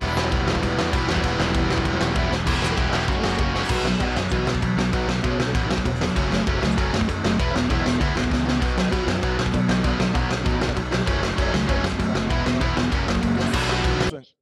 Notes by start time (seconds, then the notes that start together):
Already playing: E3 G3 B3 E4
0.01 E1, kick, crash
0.17 snare
0.32 E1, kick, crash
0.48 E1, snare
0.55 kick
0.63 E1, kick, crash
0.77 E2, snare
0.91 B1 E3 G3 B3, kick, crash
0.95 E4
1.07 E2 E3 G3 B3 E4, snare
1.16 kick
1.23 E1, kick, crash
1.39 E1, snare
1.54 E1, kick, crash
1.70 E1, snare
1.78 kick
1.85 E1, kick, crash
2.01 E1, snare
2.15 E1 E3 G3 B3 E4, kick, crash
2.31 E1, snare
2.46 E1 E3 B3 E4 G4, kick, crash
2.62 E1, snare
2.77 E1 E3 B3 E4 G4, kick, ride
2.92 E1 E3 B3 E4 G4, snare
3.07 F#1 F#3 A#3 C#4 F#4, kick, ride
3.24 F#1, snare
3.38 F#1 F#3 A#3 C#4 F#4, kick, ride
3.54 F#3 A#3 C#4 F#4, snare
3.69 B1 B2 F#3 B3, kick, crash
3.85 B2 F#3, snare
4.00 B1 B2 F#3 B3, kick, crash
4.16 F#2 B2 F#3, snare
4.31 B1 B2 F#3 B3, kick, crash
4.47 B2 F#3, snare
4.55 kick
4.62 B2 F#3, kick, crash
4.77 B1 B2 F#3, snare
4.93 B1 B2 F#3 B3, kick, crash
5.07 B1 B2 F#3, snare
5.23 B1 B2 F#3 B3, kick, crash
5.39 B1 B2 F#3, snare
5.53 A1 B2 F#3 B3, kick, crash
5.69 B1 B2 F#3, snare
5.78 kick
5.84 E1 B2 F#3, kick, crash
6.01 B2 F#3, snare
6.15 F#1 F#3 A3 C#4, kick, crash
6.31 F#3 A3, snare
6.47 F#1 F#3 A3 C#4, kick, crash
6.62 C#2 F#3 A3, snare
6.77 F#1 F#3 A3 C#4, kick, crash
6.93 F#2 F#3 A3, snare
7.01 kick
7.08 F#2 F#3 A3, kick, crash
7.24 F#1 F#3 A3, snare
7.39 E1 E3 B3 E4, kick, crash
7.54 E1 E3 B3, snare
7.69 E1 E3 B3 E4, kick, crash
7.84 E1 E3 B3, snare
8.00 D2 E3 B3 E4, kick, crash
8.15 E1 E3 B3, snare
8.24 kick
8.31 C#2 E3 B3, kick, snare
8.46 E3 B3, snare
8.60 B1 B2 F#3 B3, kick, crash
8.77 B2 F#3, snare
8.91 B1 B2 F#3 B3, kick, crash
9.07 F#2 B2 F#3, snare
9.23 B1 B2 F#3 B3, kick, crash
9.38 B2 F#3, snare
9.46 kick
9.53 B2 F#3, kick, crash
9.68 B1 B2 F#3, snare
9.84 B1 B2 F#3 B3, kick, crash
9.99 B1 B2 F#3, snare
10.14 B1 B2 F#3 B3, kick, crash
10.30 B1 B2 F#3, snare
10.44 A1 B2 F#3 B3, kick, crash
10.60 B1 B2 F#3, snare
10.69 kick
10.76 B1 B2 F#3, kick, crash
10.91 B2 F#3, snare
11.06 F#1 F#3 A3 C#4, kick, crash
11.21 F#3 A3, snare
11.37 F#1 F#3 A3 C#4, kick, crash
11.53 C#2 F#3 A3, snare
11.67 F#1 F#3 A3 C#4, kick, crash
11.84 F#2 F#3 A3, snare
11.92 kick
11.99 F#2 F#3 A3, kick, crash
12.14 F#1 F#3 A3, snare
12.29 E1 E3 B3 E4, kick, crash
12.44 E1 E3 B3, snare
12.60 E1 E3 B3 E4, kick, crash
12.76 E1 E3 B3, snare
12.90 F#1 F#3 A#3 C#4, kick, crash
13.06 F#1 F#3 A#3, snare
13.15 kick
13.22 F#1 F#3 A#3, kick, crash
13.37 F#3 A#3, snare
13.52 B1 B2 F#3 B3 D4, kick, crash
13.69 snare
13.84 B1, kick, crash
13.99 B1, snare